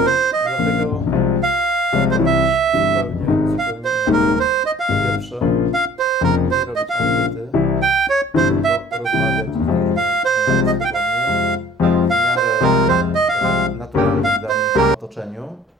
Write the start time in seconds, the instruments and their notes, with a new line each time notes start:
0.06 bandoneon C5
0.33 bandoneon D#5
0.46 bandoneon F5
0.58 grand piano A#1 A#2 C#3 F3 A#3 F4
0.92 grand piano A1
1.00 grand piano A#1
1.07 grand piano B1
1.12 grand piano C2 C3 F3 G#3 F4
1.43 bandoneon F5
1.92 grand piano C2 C3 F3 G#3 F4
2.11 bandoneon C5
2.19 grand piano C2 C3 E3 G3 E4
2.26 bandoneon E5
2.73 grand piano G1 G2 C3 E3 G3 E4
3.08 grand piano F1
3.14 grand piano F#1
3.20 grand piano G1
3.27 grand piano G#1 G#2 C3 D#3 G#3 D#4
3.59 bandoneon F5
3.85 bandoneon C5
4.07 grand piano D#1 D#2 C3 D#3 G#3 D#4
4.12 bandoneon A#4
4.40 bandoneon C5
4.66 bandoneon D#5
4.80 bandoneon F5
4.88 grand piano G#1 G#2 C3 D#3 G#3 D#4
5.41 grand piano A#1 A#2 C#3 F3 A#3 F4
5.74 bandoneon F5
5.99 bandoneon C5
6.21 grand piano F1 F2 C#3 F3 A#3 F4, bandoneon A#4
6.51 bandoneon C5
6.76 bandoneon D#5
6.90 bandoneon F5
6.99 grand piano A#1 A#2 C#3 F3 A#3 F4
7.54 grand piano C2 C3 E3 G3 E4
7.82 bandoneon G5
8.10 bandoneon C#5
8.34 grand piano G1 G2 C3 E3 G3 E4, bandoneon C5
8.64 bandoneon E5
8.92 bandoneon F5
9.05 bandoneon G5
9.12 grand piano C2 C3 E3 G3 E4
9.47 grand piano D2
9.55 grand piano D#2
9.60 grand piano E2
9.68 grand piano F2 C3 F3 G#3 F4
9.97 bandoneon F5
10.25 bandoneon C5
10.47 grand piano C2 C3 F3 G#3 F4
10.66 bandoneon D#5
10.81 bandoneon F5 G5
10.94 bandoneon F5
11.27 grand piano F2 C3 F3 G#3 F4
11.80 grand piano F2 C3 F3 G#3 F4, bandoneon G#3 C4 F4
12.10 bandoneon F5
12.37 bandoneon C5
12.61 grand piano C2 C3 F3 G#3 F4, bandoneon G#3 C4 F4 A#4
12.87 grand piano F2 C3 F3 G#3 F4, bandoneon G#3 C4 F4 C5
13.15 bandoneon D#5
13.29 bandoneon F5
13.41 grand piano C2 C3 F3 G#3 F4, bandoneon G#3 C4 F4
13.95 grand piano G1 G2 C#3 G3 A#3 G4, bandoneon A#3 C#4 G4
14.24 bandoneon F5
14.49 bandoneon C5
14.75 grand piano C#2 C#3 G3 A#3 G4, bandoneon A#3 C#4 G4 A#4